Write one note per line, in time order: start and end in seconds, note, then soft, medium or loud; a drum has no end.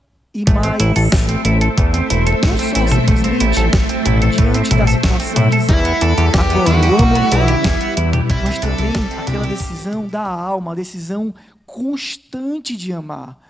0.47 0.71 A1 loud
0.47 5.65 A3 medium
0.47 0.59 A3 medium
0.47 5.65 A4 medium
0.47 5.65 C5 medium
0.47 5.65 E5 medium
0.47 kick loud
0.47 closed hi-hat medium
0.63 0.75 C4 medium
0.63 closed hi-hat soft
0.80 0.92 A1 loud
0.80 0.92 E4 medium
0.80 closed hi-hat loud
0.96 1.08 A1 medium
0.96 1.03 A4 medium
0.96 closed hi-hat soft
1.12 1.36 A1 medium
1.12 1.24 A3 medium
1.12 kick loud
1.12 snare loud
1.12 closed hi-hat medium
1.29 1.40 C4 loud
1.29 closed hi-hat soft
1.45 1.69 A1 medium
1.45 1.57 E4 medium
1.45 closed hi-hat medium
1.61 1.68 A4 medium
1.61 closed hi-hat soft
1.78 2.01 E2 loud
1.78 1.89 A3 medium
1.78 kick loud
1.78 closed hi-hat medium
1.94 2.06 C4 loud
1.94 closed hi-hat soft
2.10 2.34 E1 medium
2.10 2.22 E4 medium
2.10 closed hi-hat loud
2.27 2.34 A4 medium
2.27 closed hi-hat soft
2.43 2.55 A1 loud
2.43 2.55 A3 medium
2.43 kick loud
2.43 snare loud
2.43 closed hi-hat medium
2.59 2.71 C4 loud
2.59 closed hi-hat soft
2.75 2.99 A1 medium
2.75 2.87 E4 medium
2.75 closed hi-hat loud
2.91 2.99 A4 medium
2.91 closed hi-hat soft
2.91 mid tom medium
3.08 3.32 A1 medium
3.08 3.20 A3 medium
3.08 kick loud
3.08 closed hi-hat medium
3.24 3.36 C4 loud
3.24 closed hi-hat soft
3.40 3.52 A1 medium
3.40 3.52 E4 medium
3.40 closed hi-hat loud
3.57 3.69 A1 medium
3.57 3.64 A4 medium
3.57 closed hi-hat soft
3.73 3.85 A1 loud
3.73 3.85 A3 medium
3.73 kick loud
3.73 snare loud
3.73 closed hi-hat medium
3.89 4.01 C4 medium
3.89 closed hi-hat soft
4.06 4.30 A1 loud
4.06 4.18 E4 medium
4.06 closed hi-hat medium
4.06 mid tom medium
4.22 4.29 A4 medium
4.22 closed hi-hat soft
4.38 4.62 A2 medium
4.38 4.50 A3 medium
4.38 kick loud
4.38 closed hi-hat medium
4.54 4.66 C4 loud
4.54 closed hi-hat soft
4.71 4.95 A1 medium
4.71 4.83 E4 medium
4.71 closed hi-hat medium
4.71 mid tom medium
4.87 4.94 A4 medium
4.87 closed hi-hat soft
5.03 5.15 A1 loud
5.03 5.16 A3 medium
5.03 kick loud
5.03 snare loud
5.03 closed hi-hat medium
5.20 5.32 C4 loud
5.20 closed hi-hat soft
5.36 5.48 A2 loud
5.36 5.48 E4 medium
5.36 closed hi-hat loud
5.36 mid tom medium
5.52 5.60 A4 medium
5.52 closed hi-hat soft
5.69 5.92 E2 loud
5.69 5.81 G3 medium
5.69 10.87 G3 medium
5.69 8.27 E4 medium
5.69 6.03 E4 medium
5.69 8.27 B4 medium
5.69 kick loud
5.69 closed hi-hat medium
5.85 5.97 B3 loud
5.85 closed hi-hat soft
6.01 6.13 E2 loud
6.01 6.13 E4 medium
6.01 6.34 A4 loud
6.01 closed hi-hat medium
6.18 6.30 E2 medium
6.18 6.25 G4 medium
6.18 closed hi-hat soft
6.34 6.58 E2 medium
6.34 6.46 G3 medium
6.34 6.67 G4 loud
6.34 kick loud
6.34 snare loud
6.34 closed hi-hat medium
6.50 6.62 B3 loud
6.50 closed hi-hat soft
6.66 6.90 E2 medium
6.66 6.79 E4 medium
6.66 7.34 F#4 loud
6.66 closed hi-hat medium
6.83 6.90 G4 medium
6.83 closed hi-hat soft
6.99 7.23 B1 loud
6.99 7.11 G3 medium
6.99 kick loud
6.99 closed hi-hat medium
7.15 7.27 B3 loud
7.15 closed hi-hat soft
7.32 7.56 B1 medium
7.32 7.44 E4 medium
7.32 7.93 E4 medium
7.32 closed hi-hat loud
7.48 7.55 G4 medium
7.48 closed hi-hat soft
7.64 7.76 E2 loud
7.64 7.76 G3 medium
7.64 kick loud
7.64 snare loud
7.64 closed hi-hat medium
7.81 7.93 B3 loud
7.81 closed hi-hat soft
7.97 8.21 E2 medium
7.97 8.09 E4 medium
7.97 closed hi-hat loud
8.13 8.20 G4 medium
8.13 closed hi-hat soft
8.13 mid tom loud
8.29 8.53 C2 medium
8.29 8.41 G3 medium
8.29 10.88 C4 medium
8.29 8.64 E4 loud
8.29 10.88 D5 medium
8.29 10.88 E5 medium
8.29 kick loud
8.29 closed hi-hat medium
8.46 8.58 C4 loud
8.46 closed hi-hat soft
8.62 8.74 C2 medium
8.62 8.74 D4 medium
8.62 9.27 A4 loud
8.62 closed hi-hat medium
8.78 8.91 C2 medium
8.78 8.86 E4 medium
8.78 closed hi-hat soft
8.95 9.07 C2 loud
8.95 9.07 G3 medium
8.95 kick loud
8.95 snare loud
8.95 closed hi-hat medium
9.11 9.23 C4 loud
9.11 closed hi-hat soft
9.27 9.51 C2 loud
9.27 9.39 D4 medium
9.27 10.54 G4 medium
9.27 closed hi-hat medium
9.27 mid tom medium
9.44 9.51 E4 medium
9.44 closed hi-hat soft
9.60 9.84 G1 medium
9.60 9.72 G3 medium
9.60 kick loud
9.60 closed hi-hat medium
9.76 9.88 C4 loud
9.76 closed hi-hat soft
9.93 10.05 G1 medium
9.93 10.05 D4 medium
9.93 closed hi-hat medium
9.93 mid tom medium
10.09 10.16 E4 medium
10.09 closed hi-hat soft
10.25 10.49 C2 loud
10.25 10.37 G3 medium
10.25 kick loud
10.25 snare loud
10.25 closed hi-hat medium
10.42 10.54 C4 loud
10.42 closed hi-hat soft
10.58 10.82 G1 loud
10.58 10.70 D4 medium
10.58 closed hi-hat medium
10.58 mid tom loud
10.74 10.82 E4 medium
10.74 closed hi-hat soft